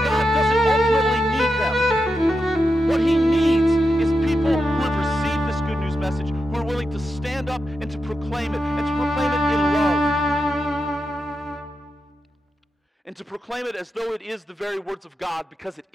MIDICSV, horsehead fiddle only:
0, 0, Header, 1, 2, 480
1, 0, Start_track
1, 0, Tempo, 500000
1, 12365, End_track
2, 0, Start_track
2, 0, Title_t, "Horsehead fiddle"
2, 0, Program_c, 0, 110
2, 99, Note_on_c, 0, 69, 89
2, 522, Note_off_c, 0, 69, 0
2, 522, Note_on_c, 0, 70, 89
2, 637, Note_off_c, 0, 70, 0
2, 637, Note_on_c, 0, 69, 89
2, 762, Note_off_c, 0, 69, 0
2, 762, Note_on_c, 0, 70, 89
2, 877, Note_off_c, 0, 70, 0
2, 877, Note_on_c, 0, 69, 89
2, 1336, Note_on_c, 0, 71, 74
2, 1350, Note_off_c, 0, 69, 0
2, 1652, Note_off_c, 0, 71, 0
2, 1658, Note_on_c, 0, 71, 77
2, 1825, Note_on_c, 0, 69, 77
2, 1840, Note_off_c, 0, 71, 0
2, 1929, Note_off_c, 0, 69, 0
2, 1929, Note_on_c, 0, 69, 55
2, 1975, Note_on_c, 0, 66, 73
2, 1989, Note_off_c, 0, 69, 0
2, 2075, Note_off_c, 0, 66, 0
2, 2095, Note_on_c, 0, 64, 70
2, 2195, Note_on_c, 0, 66, 68
2, 2210, Note_off_c, 0, 64, 0
2, 2294, Note_off_c, 0, 66, 0
2, 2315, Note_on_c, 0, 66, 71
2, 2446, Note_on_c, 0, 64, 74
2, 2461, Note_off_c, 0, 66, 0
2, 4272, Note_on_c, 0, 63, 64
2, 4286, Note_off_c, 0, 64, 0
2, 4435, Note_off_c, 0, 63, 0
2, 4435, Note_on_c, 0, 62, 64
2, 5853, Note_off_c, 0, 62, 0
2, 8096, Note_on_c, 0, 62, 76
2, 11068, Note_off_c, 0, 62, 0
2, 12365, End_track
0, 0, End_of_file